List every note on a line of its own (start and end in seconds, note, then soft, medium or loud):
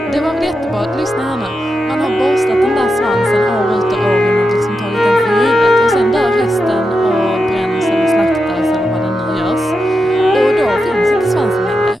0.00 0.68 A#2 soft
0.00 1.29 D#3 medium
0.07 2.52 D#2 medium
0.07 0.22 C#4 medium
0.20 0.33 D#4 medium
0.32 0.45 E4 medium
0.44 0.58 D#4 medium
0.56 0.69 C#4 medium
0.68 3.13 A#2 medium
0.68 0.82 D#4 medium
0.81 0.95 E4 medium
0.94 1.07 F#4 medium
1.05 1.20 G#4 medium
1.18 1.31 A#4 medium
1.29 1.91 D#3 medium
1.55 2.05 D#4 medium
1.91 3.74 D#3 medium
2.04 2.54 F#4 medium
2.52 5.79 D#2 medium
2.52 3.03 G#4 medium
3.01 3.27 A#4 medium
3.13 3.98 A#2 medium
3.25 3.51 G#4 medium
3.49 3.64 G4 medium
3.64 3.97 F#4 medium
3.74 4.60 D#3 medium
3.97 6.40 A#2 soft
3.97 4.66 G#4 medium
4.60 5.21 D#3 medium
4.96 5.21 A#4 medium
5.19 7.01 D#3 medium
5.19 5.46 G#4 medium
5.44 5.93 A#4 loud
5.79 8.21 D#2 medium
5.92 6.17 F#4 medium
6.15 6.42 G#4 medium
6.40 8.84 A#2 medium
6.40 6.65 F#4 medium
6.63 6.87 E4 medium
6.88 7.12 F#4 medium
7.02 7.62 D#3 medium
7.11 7.37 E4 medium
7.36 7.84 F#4 medium
7.62 9.43 D#3 medium
7.83 8.32 E4 medium
8.21 10.64 D#2 medium
8.31 8.55 D#4 medium
8.56 9.00 D#4 medium
8.84 11.24 A#2 medium
9.26 9.75 D#4 medium
9.43 10.03 D#3 soft
9.74 10.22 F#4 medium
10.03 11.84 D#3 medium
10.20 10.67 G#4 loud
10.64 11.95 D#2 medium
10.68 10.78 A#4 medium
10.76 10.82 G#4 medium
10.81 10.94 A#4 medium
10.92 11.18 G#4 medium
11.16 11.67 F#4 medium
11.24 11.95 A#2 medium
11.65 11.95 G#4 medium
11.84 11.95 D#3 medium